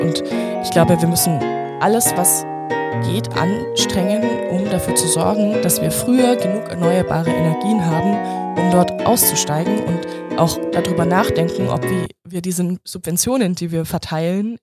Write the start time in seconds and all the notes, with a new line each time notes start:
Already playing: E3 G#3 D4 F#4 B4
0.12 C#5
0.31 F#3 A#3 F4 G#4 D#5
0.55 F#5
0.75 A#3 F4 G#4 G#5
0.98 F#5
1.18 C#3
1.22 F5
1.40 A#3 F4 G#4
1.65 G#5
1.86 F#5
2.05 D#3 C#4 G4 A#4 G5
2.70 C#4 G4 A#4
2.92 A#2
3.35 C#4 G4 A#4
3.59 A#4
3.79 G#3 B3 F#4 A#4 B4
4.03 D#5
4.22 B3 F#4 A#4 D5
4.47 C5
4.65 D#3 C#5
4.87 B3 F#4 A#4
5.13 A#4
5.34 D#5
5.52 A3 C#4 G4 B4 C#5
5.76 D#5
5.99 E5
6.18 C#4 G4 B4 D5
6.40 E3 D#5
6.64 G4
6.83 C#4 G4 B4
7.07 E5
7.26 B3 D#4 F#4 A#4 D#5
7.52 F#5
7.74 G#5
7.91 D#4 F#4 A#4
7.95 F5
8.13 F#3 F#5
8.36 G#5
8.56 D#4 F#4 A#4 F5
8.81 D#5
8.99 F#3 C#4 E4 A4 E5
9.21 C#4 E4 A4 A5
9.65 B3 D#4 A4
9.87 F3
10.30 B3 D#4 A4
10.53 E4 B4 C#5 E5
10.72 E3 G#3 C#4 F#4
10.97 C#4 F#4 G#4 C#5
11.16 G#3 C#4 F#4 B4
11.20 B3 F#4 G#4
11.59 B2
11.82 G#3 C#4 F#4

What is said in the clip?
Und ich glaube, wir müssen alles, was geht, anstrengen, um dafür zu sorgen, dass wir früher genug erneuerbare Energien haben, um dort auszusteigen und auch darüber nachdenken, ob wir, wir diese Subventionen, die wir verteilen,